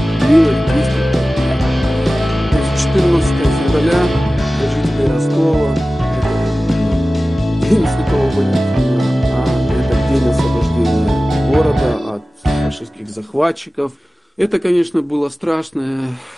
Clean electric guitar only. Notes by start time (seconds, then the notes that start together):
Already playing: A2 E3 A3 C#4 A4
0.20 A2 E3 A3 C#4 A4
0.67 C3 E3 A3 E4 G4
1.36 C3 E3 A3 E4 G4
2.06 C3 E3 A3 E4 G4
2.52 C#3 E3 A3 C#4 A4
3.22 C#3 E3 A3 C#4 A4
3.91 C#3 E3 A3 C#4 A4
4.37 D3 A3 E4 F#4
6.00 D3 A3 E4 F#4
6.23 A2 E3 A3 C#4 A4
7.84 A2 E3 A3 C#4 A4
8.08 C3 E3 G3 E4 A4
9.70 C3 E3 G3 E4 A4
9.92 C#3 E3 A3 E4 A4
11.53 C#3 E3 A3 E4 A4
11.77 D3 F#3 A3 D4 E4
12.46 D3 F#3 A3 D4 E4